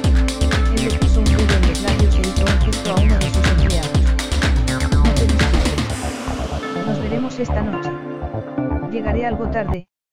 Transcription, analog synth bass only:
\new Staff \with { instrumentName = "Analog synth bass" } { \clef bass \time 4/4 \key d \minor \tempo 4 = 123 r8. d,16 r4 d,,16 r16 d,16 d,16 r16 c,16 r8 | d,16 r8 d,16 r4. r16 d,16 r16 d,16 a,,16 r16 | r8. d,16 r4 d,,16 r16 d,8 r16 d,,16 r8 | r1 |
r1 | }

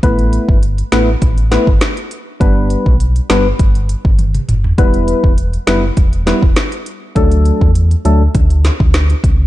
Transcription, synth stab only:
\new Staff \with { instrumentName = "Synth stab" } { \time 4/4 \key e \dorian \tempo 4 = 101 <a b e' b'>4 r8 <a b e' b'>8 r8 <a b e' b'>8 r4 | <g b d' b'>4 r8 <g b d' b'>8 r2 | <g b e' b'>4 r8 <g b e' b'>8 r8 <g b e' b'>8 r4 | <fis a d' a'>4 r8 <fis a d' a'>8 r2 | }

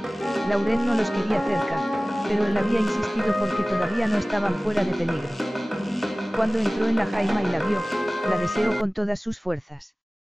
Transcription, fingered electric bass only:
\new Staff \with { instrumentName = "Fingered electric bass" } { \clef bass \time 4/4 \key ees \major \tempo 4 = 190 ees,4 bes,,4 bes,,4 g,4 | ees,4 bes,,4 bes,,4 g,8 f,8 | f,2 aes,4 c,4 | bes,,2 d,4 f,4 |
c,2 ees,4 g,4 | g,,2 bes,,4 c,4 | f,,2 aes,,4 c,4 | }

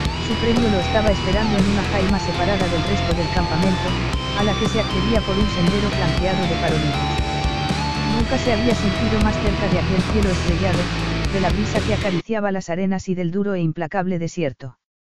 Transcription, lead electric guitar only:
\new Staff \with { instrumentName = "Lead electric guitar" } { \time 4/4 \key e \phrygian \tempo 4 = 118 b''4 g''4 b''4 r4 | a''8 f''4. a''4. b''8 | c'''8 d'''4 c'''2 e''8 | g''8 f''4 g''4. a''4 |
e''2. r4 | r1 | }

